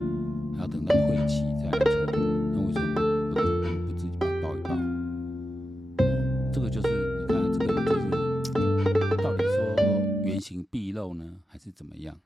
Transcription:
0.00 0.89 D2 soft
0.00 0.90 F3 soft
0.00 0.90 A#3 soft
0.00 0.90 D4 soft
0.00 0.96 F4 medium
0.90 3.38 D2 medium
0.90 1.73 D5 medium
1.73 1.80 A#4 medium
1.81 1.85 C5 medium
1.86 2.07 A#4 medium
2.08 2.13 A#4 medium
2.13 3.37 F3 soft
2.13 3.38 A3 soft
2.13 3.37 D4 soft
2.13 2.79 A4 medium
2.76 2.99 G4 medium
2.96 3.34 A4 medium
3.36 4.21 A4 medium
3.36 3.42 A#4 medium
3.42 5.97 F2 medium
4.21 4.65 G4 medium
4.65 7.25 F3 soft
4.65 7.25 C4 soft
4.65 6.02 F4 medium
5.99 8.52 C2 soft
5.99 6.84 C5 medium
6.84 7.29 A#4 medium
7.29 8.52 F3 soft
7.29 8.52 A3 soft
7.29 8.53 C4 soft
7.29 7.59 A4 medium
7.60 7.68 A#4 medium
7.69 7.77 A4 medium
7.77 7.85 G4 medium
7.86 8.14 G4 medium
7.86 7.94 A4 medium
8.12 8.54 A4 medium
8.55 10.39 G2 soft
8.55 8.84 A4 medium
8.86 8.93 A#4 medium
8.95 9.02 A4 medium
9.01 9.10 G4 medium
9.11 9.18 A4 medium
9.18 9.39 A#4 medium
9.39 9.77 C5 medium
9.77 10.39 G3 soft
9.77 10.39 A3 soft
9.77 10.39 D5 medium
9.82 10.39 D4 soft

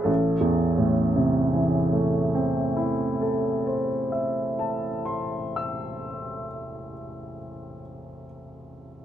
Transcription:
0.00 0.10 G#3 soft
0.00 0.11 E4 soft
0.00 0.11 G#4 soft
0.00 3.20 A4 soft
0.00 0.11 B4 medium
0.05 3.75 A1 soft
0.41 4.10 E2 soft
0.78 4.48 A2 soft
1.16 4.86 C3 soft
1.53 5.23 E3 soft
1.93 5.63 A3 soft
2.35 6.04 C4 soft
2.77 6.46 E4 soft
3.21 6.91 A4 soft
3.67 7.36 C5 soft
4.12 7.82 E5 soft
4.59 8.26 A5 soft
5.05 8.25 C6 soft
5.56 8.26 E6 soft

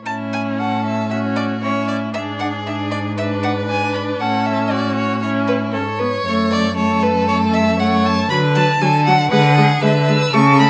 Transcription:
0.05 2.16 A2 medium
0.05 1.06 C#4 medium
0.05 0.61 E4 medium
0.05 0.14 A5 loud
0.33 0.41 G#5 loud
0.59 1.12 A4 medium
0.59 0.84 F#5 medium
0.86 1.10 E5 loud
1.10 1.61 C#4 medium
1.10 1.64 F#4 medium
1.10 1.18 E5 medium
1.36 1.44 D5 loud
1.62 2.13 C#4 medium
1.62 2.13 E4 medium
1.62 1.87 C#5 loud
1.88 1.96 D5 medium
2.14 4.19 G#2 medium
2.14 2.65 D4 medium
2.14 3.16 G#4 medium
2.14 2.22 E5 loud
2.39 2.47 F#5 loud
2.66 3.17 D4 medium
2.66 2.74 E5 medium
2.91 2.99 D5 medium
3.18 3.69 D4 medium
3.18 4.22 B4 medium
3.18 3.26 E5 loud
3.43 3.51 F#5 loud
3.69 4.23 D4 medium
3.69 3.93 G#5 loud
3.94 4.02 B5 loud
4.20 5.75 A2 medium
4.20 5.22 C#4 medium
4.20 4.73 A4 medium
4.20 4.48 F#5 loud
4.46 4.72 E5 loud
4.71 5.24 F#4 medium
4.71 4.95 D5 loud
4.96 5.21 C#5 loud
5.22 5.72 C#4 medium
5.22 5.76 E4 medium
5.22 5.30 C#5 loud
5.47 5.55 B4 loud
5.73 6.24 G#2 medium
5.73 5.81 C#4 medium
5.73 6.00 A4 loud
5.73 6.76 C#5 loud
5.99 6.08 B3 medium
5.99 6.24 B4 loud
6.25 8.26 F#2 medium
6.25 6.75 A3 medium
6.25 6.33 C#5 loud
6.50 6.76 D5 loud
6.76 7.26 A3 medium
6.76 7.77 A4 loud
6.76 7.04 C#5 loud
7.02 7.28 B4 loud
7.28 7.78 A3 loud
7.28 7.36 C#5 loud
7.53 7.81 E5 loud
7.79 8.29 A3 medium
7.79 8.29 C#5 loud
7.79 8.07 F#5 loud
8.06 8.29 A5 loud
8.30 8.75 D3 loud
8.30 8.39 F#3 medium
8.30 8.80 B4 loud
8.30 8.38 B5 loud
8.55 8.64 F#3 medium
8.55 8.83 A5 loud
8.80 9.25 D3 loud
8.80 8.89 F#3 medium
8.80 9.30 A4 loud
8.80 9.05 G#5 loud
9.06 9.15 F#3 medium
9.06 9.31 F#5 loud
9.30 9.76 D3 loud
9.30 9.39 G#3 loud
9.30 9.55 B4 loud
9.30 9.84 F#5 loud
9.56 9.65 G#3 medium
9.56 9.83 G#4 loud
9.81 10.27 D3 loud
9.81 9.90 G#3 medium
9.81 10.35 B4 loud
9.81 10.10 E5 loud
10.08 10.16 G#3 medium
10.08 10.35 E6 loud
10.33 10.69 C#3 loud
10.33 10.41 A3 loud
10.33 10.69 A4 loud
10.33 10.59 C#6 loud
10.59 10.67 A3 medium
10.59 10.67 B5 loud

